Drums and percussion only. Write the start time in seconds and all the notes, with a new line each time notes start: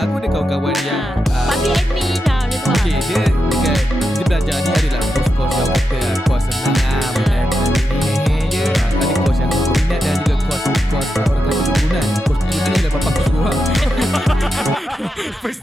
0.76 clap
1.26 kick, closed hi-hat, crash
1.51 cross-stick, open hi-hat
1.65 closed hi-hat
1.76 kick, clap, closed hi-hat
1.90 cross-stick
2.01 open hi-hat
2.15 closed hi-hat
2.26 kick, closed hi-hat
2.40 closed hi-hat
2.51 open hi-hat
2.65 closed hi-hat
2.76 kick, clap, closed hi-hat
2.90 closed hi-hat
3.01 open hi-hat
3.15 cross-stick, closed hi-hat
3.26 kick, closed hi-hat
3.51 cross-stick, open hi-hat
3.66 closed hi-hat
3.76 kick, clap, closed hi-hat
3.91 cross-stick
4.01 open hi-hat
4.16 closed hi-hat
4.26 kick, closed hi-hat
4.41 closed hi-hat
4.52 open hi-hat
4.66 closed hi-hat
4.76 kick, clap, closed hi-hat
4.91 closed hi-hat
5.01 open hi-hat
5.16 cross-stick, closed hi-hat
5.26 kick, closed hi-hat
5.51 cross-stick, open hi-hat
5.65 closed hi-hat
5.76 kick, clap, closed hi-hat
5.90 cross-stick
6.01 open hi-hat
6.15 closed hi-hat
6.26 kick, closed hi-hat
6.41 closed hi-hat
6.51 open hi-hat
6.66 closed hi-hat
6.76 kick, clap, closed hi-hat
6.91 closed hi-hat
7.02 open hi-hat
7.16 cross-stick, closed hi-hat
7.26 kick, closed hi-hat
7.52 cross-stick, open hi-hat
7.66 closed hi-hat
7.76 kick, clap, closed hi-hat
7.91 cross-stick
8.01 open hi-hat
8.16 closed hi-hat
8.26 kick, closed hi-hat
8.40 closed hi-hat
8.51 open hi-hat
8.66 closed hi-hat
8.76 kick, clap, closed hi-hat
8.91 closed hi-hat
9.01 open hi-hat
9.15 cross-stick, closed hi-hat
9.26 kick, closed hi-hat
9.51 cross-stick, open hi-hat
9.65 closed hi-hat
9.76 kick, clap, closed hi-hat
9.90 cross-stick
10.01 open hi-hat
10.15 closed hi-hat
10.26 kick, closed hi-hat
10.40 closed hi-hat
10.51 open hi-hat
10.65 closed hi-hat
10.76 kick, clap, closed hi-hat
10.91 closed hi-hat
11.01 open hi-hat
11.16 cross-stick, closed hi-hat
11.26 kick, closed hi-hat
11.51 cross-stick, open hi-hat
11.65 closed hi-hat
11.76 kick, clap, closed hi-hat
11.91 cross-stick
12.02 open hi-hat
12.16 closed hi-hat
12.26 kick, closed hi-hat
12.41 closed hi-hat
12.52 open hi-hat
12.66 closed hi-hat
12.76 kick, clap, closed hi-hat
12.91 closed hi-hat
13.01 open hi-hat
13.16 cross-stick, closed hi-hat
13.26 kick, closed hi-hat
13.52 cross-stick, open hi-hat
13.66 closed hi-hat
13.76 kick, clap, closed hi-hat
13.91 cross-stick
14.02 open hi-hat
14.16 closed hi-hat
14.26 kick, closed hi-hat
14.41 closed hi-hat
14.51 open hi-hat
14.66 closed hi-hat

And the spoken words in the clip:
aku ada kawan-kawan yang ah, ah, public admin ah, macam tu ah. Okay dia dekat Kita belajar ni adalah Kos-kos yang orang kata ah, Kos senang ah, Boleh Ah. tak ah, Ni ni hehe je Ah. Ah, Ada kos yang memang kau minat Dan Hmm. juga kos Kos ah, orang kata keturunan Kos keturunan Ah. ni ialah bapak kau suruh lah First